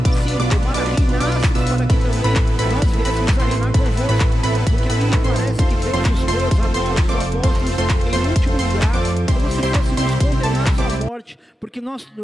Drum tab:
RD |x---x---x---x---|x---x---x---x---|x---x---x---x---|x---x---x---x---|
HH |xxoxxxoxxxoxxxox|xxoxxxoxxxoxxxox|xxoxxxoxxxoxxxox|xxoxxxoxxxoxxxox|
CP |-x--x-------x---|----x-------x---|-x--x-------x---|----x-------x---|
BD |o---o---o---o---|o---o---o---o---|o---o---o---o---|o---o---o---o---|

RD |x---x---x---x---|x---x---x---x---|
HH |xxoxxxoxxxoxxxox|xxoxxxoxxxoxxxox|
CP |-x--x-------x---|----x-------x---|
BD |o---o---o---o---|o---o---o---o---|